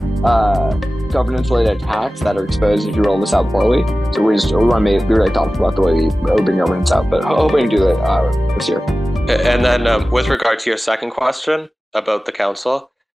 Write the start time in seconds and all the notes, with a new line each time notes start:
Already playing: G4 C5 D5 A#5
0.00 G1 D3 G3 A#3 D4 G4, frame drum
0.16 shaker
0.26 D#3 G3 C4 D#4 G4 C6, kick, shaker
0.55 low conga, shaker
0.70 D#3 G3 C4 D#4 G4, kick, frame drum, shaker
0.83 cross-stick, shaker
0.99 shaker
1.10 A#1, kick, shaker
1.27 shaker
1.38 low conga, shaker
1.55 cross-stick
1.66 kick, shaker
1.82 frame drum, shaker
1.93 cross-stick, shaker
2.21 low conga, frame drum, shaker
2.38 shaker
2.48 G1 D#3 G3 A#3 D#4 G4 A#4 A#5, kick, shaker
2.77 shaker
2.91 D#3 G3 A#3 D5, kick, shaker
2.95 G4
3.04 G4, cross-stick, low conga, shaker
3.21 shaker
3.32 A#1 F4, kick, shaker
3.49 shaker
3.60 D5, shaker
3.88 D4, low conga, shaker
4.05 shaker
4.15 A#4, cross-stick, shaker
4.42 G1 D#3 G3 A#3 D#4 G4, frame drum, shaker
4.60 D5, shaker
4.70 F3 A3 C4 D#4 F4 G4 A5, kick, low conga, shaker
4.99 F4, shaker
5.14 F3 A3 C4 D#4 G4, kick, frame drum, shaker
5.27 D5, cross-stick, shaker
5.44 shaker
5.54 G1 D4, kick, low conga, shaker
5.72 shaker
5.82 A4, shaker
5.99 cross-stick, shaker
6.10 kick, shaker
6.27 D5, frame drum, shaker
6.38 G4, cross-stick, low conga, shaker
6.66 F4, frame drum, shaker
6.82 D2, shaker
6.92 G1 D3 G3 A#3 D4 G4 D5 A#5, kick, low conga, shaker
7.21 F4, shaker
7.36 D3 G3 A#3 D4, kick, shaker
7.40 G4
7.49 D5, cross-stick, shaker
7.66 shaker
7.77 A#1 D4, kick, low conga, shaker
7.94 shaker
8.05 A#4, shaker
8.33 shaker
8.49 D5, shaker
8.60 G4, cross-stick, low conga, shaker
8.87 G1 D3 G3 A#3 D4 F4 G4, frame drum, shaker
9.05 shaker
9.15 D#3 G3 C4 D#4 G4 D5 C6, kick, shaker
9.43 D4, low conga, shaker
9.59 D#3 G3 C4 D#4 G4, kick, frame drum, shaker
9.71 A#4, cross-stick, shaker
9.88 shaker
9.99 A#1, kick, shaker
10.16 D5, shaker
10.27 G4, low conga, shaker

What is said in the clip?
uh, governance related attacks that are exposed if you roll this out poorly. So we just we want to be really thoughtful about the way we bring governance out. But hoping to do that uh, this year. And then um, with regard to your second question about the council,